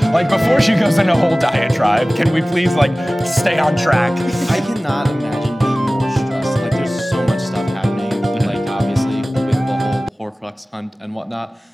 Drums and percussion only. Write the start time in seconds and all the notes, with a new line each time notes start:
0.02 pandeiro
0.17 pandeiro
0.29 pandeiro
0.43 pandeiro
0.59 pandeiro
0.74 pandeiro
0.86 pandeiro
0.99 pandeiro
1.14 pandeiro
1.30 pandeiro
1.41 pandeiro
1.55 pandeiro
1.70 pandeiro
1.85 pandeiro
1.97 pandeiro
2.10 pandeiro
2.25 pandeiro
2.41 pandeiro
2.52 pandeiro
2.65 pandeiro
2.81 pandeiro
2.96 pandeiro
3.07 pandeiro
3.20 pandeiro
3.37 pandeiro
3.52 pandeiro
3.64 pandeiro
3.77 pandeiro
3.92 pandeiro
4.08 pandeiro
4.20 pandeiro
4.33 pandeiro
4.49 pandeiro
4.64 pandeiro
4.76 pandeiro
4.89 pandeiro
5.05 pandeiro
5.20 pandeiro
5.32 pandeiro
5.45 pandeiro
5.60 pandeiro
5.76 pandeiro
5.87 pandeiro
6.00 pandeiro
6.16 pandeiro
6.31 pandeiro
6.42 pandeiro
6.56 pandeiro
6.71 pandeiro
6.87 pandeiro
6.99 pandeiro
7.12 pandeiro
7.28 pandeiro
7.42 pandeiro
7.55 pandeiro
7.68 pandeiro
7.84 pandeiro
7.99 pandeiro
8.11 pandeiro
8.24 pandeiro
8.40 pandeiro
8.56 pandeiro
8.67 pandeiro
8.80 pandeiro
8.96 pandeiro
9.11 pandeiro
9.23 pandeiro
9.36 pandeiro
9.52 pandeiro
9.67 pandeiro
9.80 pandeiro
9.92 pandeiro